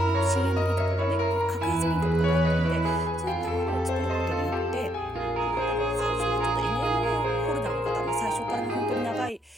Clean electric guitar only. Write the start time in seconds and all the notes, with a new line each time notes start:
Already playing: E4
0.16 A#4
0.36 F#4
0.78 C#5
0.99 E4
1.20 A#4
1.61 E4
1.82 B4
2.02 G#4
2.45 C#5
2.65 E4
2.86 B4
3.27 F4
3.48 A4
3.68 G4
4.11 C5
4.31 F4
4.52 A4
5.16 F4
5.36 A#4
5.57 G#4
5.99 C5
6.20 F4
6.40 A#4
6.82 F4
7.03 A#4
7.24 G#4
7.66 C5
7.87 F4
8.07 A#4
8.49 F4
8.70 G#4
8.90 G4